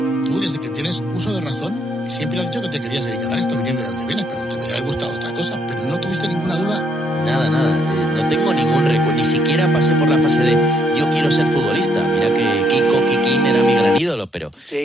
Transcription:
Already playing: A#2 A#3 C4 D#4 F4 A#4 G5 G6
0.51 C5
5.27 D#3
5.50 D#4
6.70 A#4
11.00 G3
11.20 D4

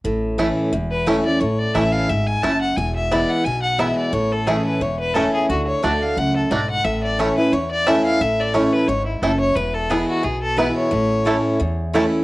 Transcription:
0.04 A1 A2
0.38 E3 A3 C#4 E4
0.72 E1 E2
0.91 B4
1.06 E3 A3 C#4 E4 C#5
1.25 C#4 E4 D5
1.40 A1 A2 C#5
1.59 D5
1.74 A1 E3 A3 C#4 E4 E5
1.92 F5
2.09 G#1 G#2 E5
2.27 G#5
2.43 F#1 F#2 A3 C#4 E4 A5
2.61 F#5
2.77 E1 E2 G#5
2.96 E5
3.11 E3 G#3 B3 E4 D5
3.29 F#5
3.44 B1 B2 G#5
3.62 F#5
3.78 E3 G#3 B3 E4 E5
3.98 D5
4.12 A1 A2 C#5
4.32 A4
4.47 E3 A3 C#4 E4 G#4
4.66 B4
4.80 E1 E2 C#5
5.00 B4
5.14 E3 A3 C#4 E4 A4
5.34 G#4
5.49 D2 D3 F#4
5.67 C#5
5.83 D2 D3 A3 D4 F#4 D5
6.02 F5
6.17 C#2 F#2 F#5
6.36 A4
6.51 B1 G#2 A3 D4 F#4 D5
6.70 F#5
6.84 A1 A2 E5
7.03 D5
7.19 E3 A3 C#4 E4 C#5
7.38 C#4 E4 B4
7.52 E2 C#5
7.71 D5
7.87 E3 A3 C#4 E4 E5
8.05 F5
8.20 A1 A2 E5
8.40 D5
8.54 E3 A3 C#4 E4 C#5
8.73 B4
8.88 G#1 G#2 C#5
9.06 E4
9.22 F#1 F#2 A3 C#4 E4 A4
9.40 C#5
9.56 E1 E2 B4
9.74 A4
9.90 E3 G#3 B3 E4 G#4
10.08 F#4
10.23 B1 B2 G#4
10.42 A4
10.56 E3 G#3 B3 E4 B4
10.77 C#5
10.91 A1 A2
11.25 E3 A3 C#4 E4 C#5 A5
11.60 E2
11.93 E3 A3 C#4 E4 C#5 A5

